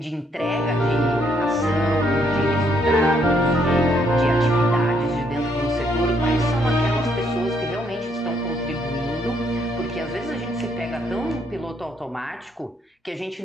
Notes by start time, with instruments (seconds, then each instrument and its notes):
0.37 double bass section A#1, cello section A#2, bassoon F3, violin section A#3 D4, french horn section D4, clarinet D4, viola section G4, oboe D5, flute A#5
0.49 violin section A#3
0.59 bassoon D#3, violin section A#3
0.69 violin section A#3
0.79 bassoon D3, violin section A#3, french horn section F4, oboe F5
0.89 violin section A#3
1.00 violin section A#3
1.10 violin section A#3
1.19 bassoon F3, violin section A#3, french horn section D#4, viola section F4, oboe D#5, flute A5
1.31 violin section A#3
1.41 violin section A#3, french horn section D4, oboe D5
1.52 violin section A#3
1.61 double bass section G1, cello section G2, bassoon D#3, violin section G3 D#4, viola section D#4, french horn section D#4, clarinet F4, oboe D#5, flute G5
1.71 violin section A#3
1.81 violin section G3
1.91 violin section A#3
2.02 bassoon G3, violin section G3, french horn section A#3, clarinet D#4, viola section G4, oboe A#4, flute G5
2.13 violin section A#3
2.23 violin section G3, clarinet D4
2.33 violin section A#3
2.42 bassoon G3, violin section G3, clarinet D#4, flute A#5
2.52 violin section A#3
2.64 violin section G3
2.73 violin section A#3
2.82 double bass section D#2, cello section D#2, bassoon D#3, violin section G3 A#3, clarinet D#4, viola section G4, french horn section A#4, flute A#5, oboe A#5
2.91 violin section A#3, french horn section A4, oboe A5
3.01 violin section G3, french horn section G4, oboe G5
3.14 violin section A#3
3.22 double bass section F1, cello section F2, bassoon F3, violin section A#3 D4, viola section D4, clarinet D4, french horn section F4, oboe F5, flute A#5
3.34 violin section A#3
3.44 violin section A#3
3.53 violin section A#3, french horn section D#4, oboe D#5
3.64 bassoon F3, violin section A3 D#4, french horn section D4, clarinet D#4, viola section F4, oboe D5, flute A5
3.75 violin section C4
3.86 violin section A3
3.96 french horn section C4, violin section C4, oboe C5
4.06 double bass section A#1, cello section A#2, bassoon F3, violin section A#3 D4, french horn section C4, clarinet D4, viola section F4, oboe C5, flute A#5
4.17 violin section A#3
4.28 violin section A#3
4.39 violin section A#3
4.49 bassoon F3, french horn section A#3, violin section A#3, clarinet D4, oboe A#4, flute D6
4.61 violin section A#3
4.71 violin section A#3, flute C6
4.81 violin section A#3
4.91 violin section A#3, flute A#5
5.03 violin section A#3
5.13 violin section A#3, flute A5
5.25 violin section A#3
5.35 double bass section A#1, cello section A#2, violin section D4 A#4 F5, viola section D4
5.56 violin section F4 D5
5.77 violin section D4 A#4 F5, viola section F4
5.98 violin section F4 D5
6.18 violin section D4 A#4 F5, viola section D#4
6.40 viola section D4, violin section F4 D5
6.60 viola section D#4, violin section D#4 A#4 G5
6.81 violin section G4 D#5
7.03 viola section A#3, violin section D#4 A#4 G5
7.24 violin section G4 D#5
7.46 violin section D#4 A#4 G5
7.69 violin section G4 D#5
7.91 double bass section A#1, cello section A#2, viola section A#3, violin section F4 A#4 D5